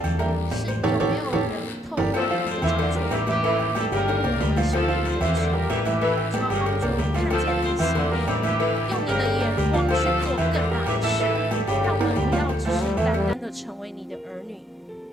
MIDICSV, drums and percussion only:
0, 0, Header, 1, 2, 480
1, 0, Start_track
1, 0, Key_signature, -1, "minor"
1, 0, Tempo, 323276
1, 1262, Time_signature, 4, 2, 24, 8
1, 19795, End_track
2, 0, Start_track
2, 0, Title_t, "Drums"
2, 58, Note_on_c, 9, 63, 37
2, 58, Note_on_c, 9, 64, 92
2, 59, Note_on_c, 9, 68, 112
2, 63, Note_on_c, 9, 73, 77
2, 207, Note_off_c, 9, 63, 0
2, 207, Note_off_c, 9, 64, 0
2, 208, Note_off_c, 9, 68, 0
2, 211, Note_off_c, 9, 73, 0
2, 286, Note_on_c, 9, 56, 107
2, 294, Note_on_c, 9, 68, 70
2, 294, Note_on_c, 9, 74, 75
2, 301, Note_on_c, 9, 63, 35
2, 301, Note_on_c, 9, 64, 73
2, 434, Note_off_c, 9, 56, 0
2, 442, Note_off_c, 9, 68, 0
2, 442, Note_off_c, 9, 74, 0
2, 450, Note_off_c, 9, 63, 0
2, 450, Note_off_c, 9, 64, 0
2, 534, Note_on_c, 9, 63, 33
2, 683, Note_off_c, 9, 63, 0
2, 762, Note_on_c, 9, 66, 72
2, 762, Note_on_c, 9, 68, 98
2, 771, Note_on_c, 9, 56, 69
2, 772, Note_on_c, 9, 73, 72
2, 778, Note_on_c, 9, 63, 38
2, 911, Note_off_c, 9, 66, 0
2, 911, Note_off_c, 9, 68, 0
2, 920, Note_off_c, 9, 56, 0
2, 921, Note_off_c, 9, 73, 0
2, 927, Note_off_c, 9, 63, 0
2, 1009, Note_on_c, 9, 68, 71
2, 1010, Note_on_c, 9, 73, 73
2, 1013, Note_on_c, 9, 63, 82
2, 1015, Note_on_c, 9, 56, 72
2, 1157, Note_off_c, 9, 68, 0
2, 1159, Note_off_c, 9, 73, 0
2, 1161, Note_off_c, 9, 63, 0
2, 1163, Note_off_c, 9, 56, 0
2, 1245, Note_on_c, 9, 65, 102
2, 1251, Note_on_c, 9, 56, 104
2, 1254, Note_on_c, 9, 74, 109
2, 1258, Note_on_c, 9, 64, 103
2, 1393, Note_off_c, 9, 65, 0
2, 1400, Note_off_c, 9, 56, 0
2, 1402, Note_off_c, 9, 74, 0
2, 1407, Note_off_c, 9, 64, 0
2, 1491, Note_on_c, 9, 65, 103
2, 1495, Note_on_c, 9, 64, 98
2, 1496, Note_on_c, 9, 74, 107
2, 1502, Note_on_c, 9, 56, 106
2, 1639, Note_off_c, 9, 65, 0
2, 1644, Note_off_c, 9, 64, 0
2, 1645, Note_off_c, 9, 74, 0
2, 1651, Note_off_c, 9, 56, 0
2, 1974, Note_on_c, 9, 56, 92
2, 1975, Note_on_c, 9, 64, 101
2, 1976, Note_on_c, 9, 65, 98
2, 1981, Note_on_c, 9, 74, 110
2, 2122, Note_off_c, 9, 56, 0
2, 2123, Note_off_c, 9, 64, 0
2, 2125, Note_off_c, 9, 65, 0
2, 2129, Note_off_c, 9, 74, 0
2, 2930, Note_on_c, 9, 65, 101
2, 2931, Note_on_c, 9, 64, 98
2, 2937, Note_on_c, 9, 56, 99
2, 2941, Note_on_c, 9, 74, 98
2, 3078, Note_off_c, 9, 65, 0
2, 3080, Note_off_c, 9, 64, 0
2, 3086, Note_off_c, 9, 56, 0
2, 3090, Note_off_c, 9, 74, 0
2, 3175, Note_on_c, 9, 68, 113
2, 3179, Note_on_c, 9, 63, 40
2, 3179, Note_on_c, 9, 74, 78
2, 3188, Note_on_c, 9, 56, 119
2, 3324, Note_off_c, 9, 68, 0
2, 3327, Note_off_c, 9, 74, 0
2, 3328, Note_off_c, 9, 63, 0
2, 3336, Note_off_c, 9, 56, 0
2, 3415, Note_on_c, 9, 68, 83
2, 3419, Note_on_c, 9, 63, 36
2, 3563, Note_off_c, 9, 68, 0
2, 3567, Note_off_c, 9, 63, 0
2, 3661, Note_on_c, 9, 63, 65
2, 3665, Note_on_c, 9, 73, 82
2, 3668, Note_on_c, 9, 56, 74
2, 3810, Note_off_c, 9, 63, 0
2, 3813, Note_off_c, 9, 73, 0
2, 3817, Note_off_c, 9, 56, 0
2, 3893, Note_on_c, 9, 68, 105
2, 3901, Note_on_c, 9, 63, 37
2, 3901, Note_on_c, 9, 64, 82
2, 3901, Note_on_c, 9, 73, 77
2, 4041, Note_off_c, 9, 68, 0
2, 4049, Note_off_c, 9, 63, 0
2, 4049, Note_off_c, 9, 64, 0
2, 4049, Note_off_c, 9, 73, 0
2, 4137, Note_on_c, 9, 68, 76
2, 4138, Note_on_c, 9, 63, 38
2, 4142, Note_on_c, 9, 56, 115
2, 4147, Note_on_c, 9, 74, 79
2, 4285, Note_off_c, 9, 68, 0
2, 4287, Note_off_c, 9, 63, 0
2, 4291, Note_off_c, 9, 56, 0
2, 4296, Note_off_c, 9, 74, 0
2, 4381, Note_on_c, 9, 63, 37
2, 4530, Note_off_c, 9, 63, 0
2, 4614, Note_on_c, 9, 63, 39
2, 4618, Note_on_c, 9, 66, 70
2, 4618, Note_on_c, 9, 68, 106
2, 4627, Note_on_c, 9, 56, 77
2, 4629, Note_on_c, 9, 73, 77
2, 4763, Note_off_c, 9, 63, 0
2, 4767, Note_off_c, 9, 66, 0
2, 4767, Note_off_c, 9, 68, 0
2, 4775, Note_off_c, 9, 56, 0
2, 4777, Note_off_c, 9, 73, 0
2, 4853, Note_on_c, 9, 68, 67
2, 4859, Note_on_c, 9, 63, 90
2, 4859, Note_on_c, 9, 73, 78
2, 4867, Note_on_c, 9, 56, 65
2, 5002, Note_off_c, 9, 68, 0
2, 5008, Note_off_c, 9, 63, 0
2, 5008, Note_off_c, 9, 73, 0
2, 5015, Note_off_c, 9, 56, 0
2, 5108, Note_on_c, 9, 56, 122
2, 5108, Note_on_c, 9, 74, 76
2, 5112, Note_on_c, 9, 63, 39
2, 5256, Note_off_c, 9, 74, 0
2, 5257, Note_off_c, 9, 56, 0
2, 5261, Note_off_c, 9, 63, 0
2, 5337, Note_on_c, 9, 68, 82
2, 5350, Note_on_c, 9, 63, 36
2, 5485, Note_off_c, 9, 68, 0
2, 5499, Note_off_c, 9, 63, 0
2, 5570, Note_on_c, 9, 68, 109
2, 5584, Note_on_c, 9, 73, 82
2, 5588, Note_on_c, 9, 63, 99
2, 5592, Note_on_c, 9, 56, 72
2, 5719, Note_off_c, 9, 68, 0
2, 5733, Note_off_c, 9, 73, 0
2, 5736, Note_off_c, 9, 63, 0
2, 5741, Note_off_c, 9, 56, 0
2, 5822, Note_on_c, 9, 73, 81
2, 5827, Note_on_c, 9, 56, 74
2, 5835, Note_on_c, 9, 63, 35
2, 5970, Note_off_c, 9, 73, 0
2, 5975, Note_off_c, 9, 56, 0
2, 5984, Note_off_c, 9, 63, 0
2, 6059, Note_on_c, 9, 68, 92
2, 6062, Note_on_c, 9, 63, 36
2, 6066, Note_on_c, 9, 74, 77
2, 6076, Note_on_c, 9, 56, 116
2, 6208, Note_off_c, 9, 68, 0
2, 6210, Note_off_c, 9, 63, 0
2, 6215, Note_off_c, 9, 74, 0
2, 6225, Note_off_c, 9, 56, 0
2, 6296, Note_on_c, 9, 68, 119
2, 6308, Note_on_c, 9, 63, 35
2, 6444, Note_off_c, 9, 68, 0
2, 6457, Note_off_c, 9, 63, 0
2, 6540, Note_on_c, 9, 66, 73
2, 6541, Note_on_c, 9, 63, 89
2, 6542, Note_on_c, 9, 73, 76
2, 6545, Note_on_c, 9, 56, 67
2, 6688, Note_off_c, 9, 66, 0
2, 6690, Note_off_c, 9, 63, 0
2, 6690, Note_off_c, 9, 73, 0
2, 6694, Note_off_c, 9, 56, 0
2, 6772, Note_on_c, 9, 63, 88
2, 6779, Note_on_c, 9, 68, 83
2, 6782, Note_on_c, 9, 73, 71
2, 6789, Note_on_c, 9, 56, 68
2, 6920, Note_off_c, 9, 63, 0
2, 6927, Note_off_c, 9, 68, 0
2, 6930, Note_off_c, 9, 73, 0
2, 6938, Note_off_c, 9, 56, 0
2, 7019, Note_on_c, 9, 63, 39
2, 7024, Note_on_c, 9, 74, 78
2, 7026, Note_on_c, 9, 68, 110
2, 7032, Note_on_c, 9, 56, 123
2, 7167, Note_off_c, 9, 63, 0
2, 7173, Note_off_c, 9, 74, 0
2, 7174, Note_off_c, 9, 68, 0
2, 7180, Note_off_c, 9, 56, 0
2, 7253, Note_on_c, 9, 68, 82
2, 7266, Note_on_c, 9, 63, 35
2, 7401, Note_off_c, 9, 68, 0
2, 7414, Note_off_c, 9, 63, 0
2, 7499, Note_on_c, 9, 63, 60
2, 7499, Note_on_c, 9, 73, 75
2, 7507, Note_on_c, 9, 56, 77
2, 7648, Note_off_c, 9, 63, 0
2, 7648, Note_off_c, 9, 73, 0
2, 7655, Note_off_c, 9, 56, 0
2, 7733, Note_on_c, 9, 68, 101
2, 7741, Note_on_c, 9, 73, 81
2, 7746, Note_on_c, 9, 63, 35
2, 7746, Note_on_c, 9, 64, 82
2, 7881, Note_off_c, 9, 68, 0
2, 7889, Note_off_c, 9, 73, 0
2, 7895, Note_off_c, 9, 63, 0
2, 7895, Note_off_c, 9, 64, 0
2, 7970, Note_on_c, 9, 74, 72
2, 7973, Note_on_c, 9, 56, 109
2, 7977, Note_on_c, 9, 68, 77
2, 7983, Note_on_c, 9, 63, 37
2, 8118, Note_off_c, 9, 74, 0
2, 8122, Note_off_c, 9, 56, 0
2, 8126, Note_off_c, 9, 68, 0
2, 8131, Note_off_c, 9, 63, 0
2, 8220, Note_on_c, 9, 63, 36
2, 8369, Note_off_c, 9, 63, 0
2, 8456, Note_on_c, 9, 63, 39
2, 8460, Note_on_c, 9, 66, 69
2, 8460, Note_on_c, 9, 68, 105
2, 8462, Note_on_c, 9, 56, 72
2, 8463, Note_on_c, 9, 73, 81
2, 8605, Note_off_c, 9, 63, 0
2, 8608, Note_off_c, 9, 66, 0
2, 8608, Note_off_c, 9, 68, 0
2, 8611, Note_off_c, 9, 56, 0
2, 8611, Note_off_c, 9, 73, 0
2, 8692, Note_on_c, 9, 68, 73
2, 8698, Note_on_c, 9, 63, 89
2, 8698, Note_on_c, 9, 73, 79
2, 8706, Note_on_c, 9, 56, 64
2, 8840, Note_off_c, 9, 68, 0
2, 8846, Note_off_c, 9, 63, 0
2, 8847, Note_off_c, 9, 73, 0
2, 8854, Note_off_c, 9, 56, 0
2, 8931, Note_on_c, 9, 56, 108
2, 8935, Note_on_c, 9, 63, 40
2, 8944, Note_on_c, 9, 74, 78
2, 9079, Note_off_c, 9, 56, 0
2, 9084, Note_off_c, 9, 63, 0
2, 9092, Note_off_c, 9, 74, 0
2, 9166, Note_on_c, 9, 68, 90
2, 9167, Note_on_c, 9, 63, 36
2, 9315, Note_off_c, 9, 63, 0
2, 9315, Note_off_c, 9, 68, 0
2, 9410, Note_on_c, 9, 63, 106
2, 9411, Note_on_c, 9, 56, 72
2, 9413, Note_on_c, 9, 68, 112
2, 9422, Note_on_c, 9, 73, 78
2, 9559, Note_off_c, 9, 63, 0
2, 9560, Note_off_c, 9, 56, 0
2, 9561, Note_off_c, 9, 68, 0
2, 9571, Note_off_c, 9, 73, 0
2, 9655, Note_on_c, 9, 56, 71
2, 9661, Note_on_c, 9, 63, 36
2, 9668, Note_on_c, 9, 73, 80
2, 9803, Note_off_c, 9, 56, 0
2, 9810, Note_off_c, 9, 63, 0
2, 9816, Note_off_c, 9, 73, 0
2, 9891, Note_on_c, 9, 68, 93
2, 9895, Note_on_c, 9, 56, 109
2, 9897, Note_on_c, 9, 74, 80
2, 9899, Note_on_c, 9, 63, 36
2, 10040, Note_off_c, 9, 68, 0
2, 10043, Note_off_c, 9, 56, 0
2, 10046, Note_off_c, 9, 74, 0
2, 10048, Note_off_c, 9, 63, 0
2, 10133, Note_on_c, 9, 68, 121
2, 10135, Note_on_c, 9, 63, 35
2, 10281, Note_off_c, 9, 68, 0
2, 10284, Note_off_c, 9, 63, 0
2, 10369, Note_on_c, 9, 66, 68
2, 10371, Note_on_c, 9, 63, 90
2, 10373, Note_on_c, 9, 56, 73
2, 10377, Note_on_c, 9, 73, 81
2, 10518, Note_off_c, 9, 66, 0
2, 10519, Note_off_c, 9, 63, 0
2, 10522, Note_off_c, 9, 56, 0
2, 10525, Note_off_c, 9, 73, 0
2, 10607, Note_on_c, 9, 68, 84
2, 10608, Note_on_c, 9, 56, 73
2, 10614, Note_on_c, 9, 63, 86
2, 10617, Note_on_c, 9, 73, 78
2, 10755, Note_off_c, 9, 68, 0
2, 10757, Note_off_c, 9, 56, 0
2, 10763, Note_off_c, 9, 63, 0
2, 10766, Note_off_c, 9, 73, 0
2, 10845, Note_on_c, 9, 56, 115
2, 10848, Note_on_c, 9, 63, 39
2, 10848, Note_on_c, 9, 74, 78
2, 10853, Note_on_c, 9, 68, 112
2, 10994, Note_off_c, 9, 56, 0
2, 10997, Note_off_c, 9, 63, 0
2, 10997, Note_off_c, 9, 74, 0
2, 11001, Note_off_c, 9, 68, 0
2, 11089, Note_on_c, 9, 68, 80
2, 11099, Note_on_c, 9, 63, 36
2, 11237, Note_off_c, 9, 68, 0
2, 11247, Note_off_c, 9, 63, 0
2, 11322, Note_on_c, 9, 56, 75
2, 11335, Note_on_c, 9, 73, 78
2, 11337, Note_on_c, 9, 63, 66
2, 11470, Note_off_c, 9, 56, 0
2, 11484, Note_off_c, 9, 73, 0
2, 11486, Note_off_c, 9, 63, 0
2, 11568, Note_on_c, 9, 68, 102
2, 11571, Note_on_c, 9, 63, 37
2, 11571, Note_on_c, 9, 64, 82
2, 11571, Note_on_c, 9, 73, 84
2, 11716, Note_off_c, 9, 68, 0
2, 11720, Note_off_c, 9, 63, 0
2, 11720, Note_off_c, 9, 64, 0
2, 11720, Note_off_c, 9, 73, 0
2, 11805, Note_on_c, 9, 74, 79
2, 11808, Note_on_c, 9, 56, 103
2, 11808, Note_on_c, 9, 63, 36
2, 11808, Note_on_c, 9, 64, 75
2, 11813, Note_on_c, 9, 68, 74
2, 11954, Note_off_c, 9, 74, 0
2, 11956, Note_off_c, 9, 56, 0
2, 11956, Note_off_c, 9, 63, 0
2, 11956, Note_off_c, 9, 64, 0
2, 11961, Note_off_c, 9, 68, 0
2, 12044, Note_on_c, 9, 63, 35
2, 12192, Note_off_c, 9, 63, 0
2, 12282, Note_on_c, 9, 63, 35
2, 12288, Note_on_c, 9, 66, 77
2, 12288, Note_on_c, 9, 68, 108
2, 12289, Note_on_c, 9, 73, 73
2, 12293, Note_on_c, 9, 56, 72
2, 12431, Note_off_c, 9, 63, 0
2, 12437, Note_off_c, 9, 66, 0
2, 12437, Note_off_c, 9, 68, 0
2, 12438, Note_off_c, 9, 73, 0
2, 12441, Note_off_c, 9, 56, 0
2, 12514, Note_on_c, 9, 63, 87
2, 12524, Note_on_c, 9, 68, 75
2, 12535, Note_on_c, 9, 56, 68
2, 12535, Note_on_c, 9, 73, 70
2, 12663, Note_off_c, 9, 63, 0
2, 12672, Note_off_c, 9, 68, 0
2, 12683, Note_off_c, 9, 56, 0
2, 12683, Note_off_c, 9, 73, 0
2, 12759, Note_on_c, 9, 63, 36
2, 12769, Note_on_c, 9, 56, 113
2, 12777, Note_on_c, 9, 74, 77
2, 12907, Note_off_c, 9, 63, 0
2, 12917, Note_off_c, 9, 56, 0
2, 12925, Note_off_c, 9, 74, 0
2, 12998, Note_on_c, 9, 63, 36
2, 13002, Note_on_c, 9, 68, 84
2, 13147, Note_off_c, 9, 63, 0
2, 13151, Note_off_c, 9, 68, 0
2, 13239, Note_on_c, 9, 68, 108
2, 13240, Note_on_c, 9, 63, 101
2, 13253, Note_on_c, 9, 56, 76
2, 13253, Note_on_c, 9, 73, 80
2, 13387, Note_off_c, 9, 68, 0
2, 13388, Note_off_c, 9, 63, 0
2, 13402, Note_off_c, 9, 56, 0
2, 13402, Note_off_c, 9, 73, 0
2, 13493, Note_on_c, 9, 73, 82
2, 13494, Note_on_c, 9, 56, 77
2, 13495, Note_on_c, 9, 63, 35
2, 13641, Note_off_c, 9, 73, 0
2, 13643, Note_off_c, 9, 56, 0
2, 13643, Note_off_c, 9, 63, 0
2, 13727, Note_on_c, 9, 68, 89
2, 13731, Note_on_c, 9, 63, 35
2, 13740, Note_on_c, 9, 74, 75
2, 13742, Note_on_c, 9, 56, 113
2, 13875, Note_off_c, 9, 68, 0
2, 13880, Note_off_c, 9, 63, 0
2, 13889, Note_off_c, 9, 74, 0
2, 13890, Note_off_c, 9, 56, 0
2, 13966, Note_on_c, 9, 68, 121
2, 13969, Note_on_c, 9, 63, 36
2, 14114, Note_off_c, 9, 68, 0
2, 14117, Note_off_c, 9, 63, 0
2, 14214, Note_on_c, 9, 63, 88
2, 14223, Note_on_c, 9, 73, 80
2, 14226, Note_on_c, 9, 56, 67
2, 14363, Note_off_c, 9, 63, 0
2, 14372, Note_off_c, 9, 73, 0
2, 14374, Note_off_c, 9, 56, 0
2, 14449, Note_on_c, 9, 68, 82
2, 14454, Note_on_c, 9, 63, 87
2, 14461, Note_on_c, 9, 73, 77
2, 14467, Note_on_c, 9, 56, 69
2, 14598, Note_off_c, 9, 68, 0
2, 14602, Note_off_c, 9, 63, 0
2, 14610, Note_off_c, 9, 73, 0
2, 14615, Note_off_c, 9, 56, 0
2, 14679, Note_on_c, 9, 68, 106
2, 14700, Note_on_c, 9, 63, 38
2, 14704, Note_on_c, 9, 74, 72
2, 14708, Note_on_c, 9, 56, 110
2, 14828, Note_off_c, 9, 68, 0
2, 14849, Note_off_c, 9, 63, 0
2, 14853, Note_off_c, 9, 74, 0
2, 14856, Note_off_c, 9, 56, 0
2, 14933, Note_on_c, 9, 63, 38
2, 14933, Note_on_c, 9, 68, 89
2, 15081, Note_off_c, 9, 63, 0
2, 15081, Note_off_c, 9, 68, 0
2, 15176, Note_on_c, 9, 73, 85
2, 15177, Note_on_c, 9, 63, 68
2, 15181, Note_on_c, 9, 56, 74
2, 15324, Note_off_c, 9, 73, 0
2, 15325, Note_off_c, 9, 63, 0
2, 15330, Note_off_c, 9, 56, 0
2, 15408, Note_on_c, 9, 68, 105
2, 15414, Note_on_c, 9, 73, 81
2, 15418, Note_on_c, 9, 63, 37
2, 15418, Note_on_c, 9, 64, 91
2, 15556, Note_off_c, 9, 68, 0
2, 15562, Note_off_c, 9, 73, 0
2, 15567, Note_off_c, 9, 63, 0
2, 15567, Note_off_c, 9, 64, 0
2, 15646, Note_on_c, 9, 68, 76
2, 15656, Note_on_c, 9, 63, 34
2, 15656, Note_on_c, 9, 74, 78
2, 15660, Note_on_c, 9, 56, 112
2, 15795, Note_off_c, 9, 68, 0
2, 15804, Note_off_c, 9, 63, 0
2, 15805, Note_off_c, 9, 74, 0
2, 15809, Note_off_c, 9, 56, 0
2, 15892, Note_on_c, 9, 63, 38
2, 16041, Note_off_c, 9, 63, 0
2, 16125, Note_on_c, 9, 68, 96
2, 16134, Note_on_c, 9, 56, 67
2, 16134, Note_on_c, 9, 63, 39
2, 16137, Note_on_c, 9, 73, 77
2, 16274, Note_off_c, 9, 68, 0
2, 16282, Note_off_c, 9, 56, 0
2, 16283, Note_off_c, 9, 63, 0
2, 16285, Note_off_c, 9, 73, 0
2, 16373, Note_on_c, 9, 68, 67
2, 16375, Note_on_c, 9, 73, 76
2, 16381, Note_on_c, 9, 63, 84
2, 16383, Note_on_c, 9, 56, 70
2, 16522, Note_off_c, 9, 68, 0
2, 16523, Note_off_c, 9, 73, 0
2, 16529, Note_off_c, 9, 63, 0
2, 16532, Note_off_c, 9, 56, 0
2, 16618, Note_on_c, 9, 74, 75
2, 16620, Note_on_c, 9, 63, 41
2, 16621, Note_on_c, 9, 56, 111
2, 16766, Note_off_c, 9, 74, 0
2, 16768, Note_off_c, 9, 63, 0
2, 16769, Note_off_c, 9, 56, 0
2, 16852, Note_on_c, 9, 68, 82
2, 16861, Note_on_c, 9, 63, 36
2, 17001, Note_off_c, 9, 68, 0
2, 17009, Note_off_c, 9, 63, 0
2, 17091, Note_on_c, 9, 68, 109
2, 17098, Note_on_c, 9, 63, 100
2, 17099, Note_on_c, 9, 73, 79
2, 17105, Note_on_c, 9, 56, 74
2, 17239, Note_off_c, 9, 68, 0
2, 17247, Note_off_c, 9, 63, 0
2, 17247, Note_off_c, 9, 73, 0
2, 17253, Note_off_c, 9, 56, 0
2, 17335, Note_on_c, 9, 56, 77
2, 17335, Note_on_c, 9, 63, 38
2, 17338, Note_on_c, 9, 73, 81
2, 17484, Note_off_c, 9, 56, 0
2, 17484, Note_off_c, 9, 63, 0
2, 17487, Note_off_c, 9, 73, 0
2, 17569, Note_on_c, 9, 74, 78
2, 17575, Note_on_c, 9, 63, 35
2, 17584, Note_on_c, 9, 68, 86
2, 17586, Note_on_c, 9, 56, 115
2, 17717, Note_off_c, 9, 74, 0
2, 17724, Note_off_c, 9, 63, 0
2, 17733, Note_off_c, 9, 68, 0
2, 17735, Note_off_c, 9, 56, 0
2, 17824, Note_on_c, 9, 63, 36
2, 17827, Note_on_c, 9, 65, 110
2, 17827, Note_on_c, 9, 68, 122
2, 17972, Note_off_c, 9, 63, 0
2, 17975, Note_off_c, 9, 65, 0
2, 17975, Note_off_c, 9, 68, 0
2, 17978, Note_on_c, 9, 65, 78
2, 18050, Note_on_c, 9, 73, 76
2, 18053, Note_on_c, 9, 56, 72
2, 18059, Note_on_c, 9, 63, 89
2, 18127, Note_off_c, 9, 65, 0
2, 18143, Note_on_c, 9, 66, 74
2, 18199, Note_off_c, 9, 73, 0
2, 18201, Note_off_c, 9, 56, 0
2, 18208, Note_off_c, 9, 63, 0
2, 18291, Note_on_c, 9, 73, 77
2, 18292, Note_off_c, 9, 66, 0
2, 18297, Note_on_c, 9, 63, 88
2, 18301, Note_on_c, 9, 66, 80
2, 18301, Note_on_c, 9, 68, 84
2, 18311, Note_on_c, 9, 56, 66
2, 18440, Note_off_c, 9, 73, 0
2, 18445, Note_off_c, 9, 63, 0
2, 18450, Note_off_c, 9, 66, 0
2, 18450, Note_off_c, 9, 68, 0
2, 18460, Note_off_c, 9, 56, 0
2, 18536, Note_on_c, 9, 74, 70
2, 18546, Note_on_c, 9, 63, 39
2, 18548, Note_on_c, 9, 56, 106
2, 18551, Note_on_c, 9, 68, 102
2, 18684, Note_off_c, 9, 74, 0
2, 18695, Note_off_c, 9, 63, 0
2, 18697, Note_off_c, 9, 56, 0
2, 18699, Note_off_c, 9, 68, 0
2, 18793, Note_on_c, 9, 68, 82
2, 18941, Note_off_c, 9, 68, 0
2, 19022, Note_on_c, 9, 73, 77
2, 19024, Note_on_c, 9, 63, 60
2, 19027, Note_on_c, 9, 56, 69
2, 19171, Note_off_c, 9, 73, 0
2, 19172, Note_off_c, 9, 63, 0
2, 19175, Note_off_c, 9, 56, 0
2, 19257, Note_on_c, 9, 73, 81
2, 19260, Note_on_c, 9, 63, 37
2, 19260, Note_on_c, 9, 64, 85
2, 19265, Note_on_c, 9, 68, 102
2, 19406, Note_off_c, 9, 73, 0
2, 19409, Note_off_c, 9, 63, 0
2, 19409, Note_off_c, 9, 64, 0
2, 19413, Note_off_c, 9, 68, 0
2, 19503, Note_on_c, 9, 63, 36
2, 19503, Note_on_c, 9, 74, 72
2, 19514, Note_on_c, 9, 68, 67
2, 19515, Note_on_c, 9, 56, 111
2, 19652, Note_off_c, 9, 63, 0
2, 19652, Note_off_c, 9, 74, 0
2, 19662, Note_off_c, 9, 68, 0
2, 19663, Note_off_c, 9, 56, 0
2, 19795, End_track
0, 0, End_of_file